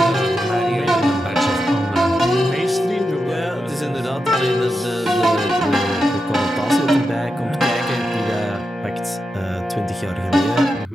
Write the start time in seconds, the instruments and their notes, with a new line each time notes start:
Already playing: harmonium A#2 F3
0.00 sitar E4
0.14 sitar F#4
0.37 sitar F#4
0.49 sitar F4
0.87 sitar E4
1.02 sitar C#4
1.36 sitar B3
1.67 sitar C#4
1.96 sitar E4
2.19 sitar F#4
4.26 sitar A4
4.33 sitar F#4
5.06 sitar F4
5.23 sitar E4
5.38 sitar F#4
5.49 sitar F4
5.61 sitar C#4
5.73 sitar A#3
6.01 sitar C#4
6.34 sitar B3
6.70 sitar C#4
6.88 sitar B3
7.04 harmonium A#2 F3
7.61 sitar A#3
10.33 sitar C#4
10.57 sitar A#3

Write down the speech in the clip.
is eh, voor mij eerder een badge of honor. Hm. mainstream geworden. ja, het is is- inderdaad allee, de, dus- de, de, de, de connotatie dat erbij komt Ja. kijken, die dat pakt twintig jaar geleden Mhm.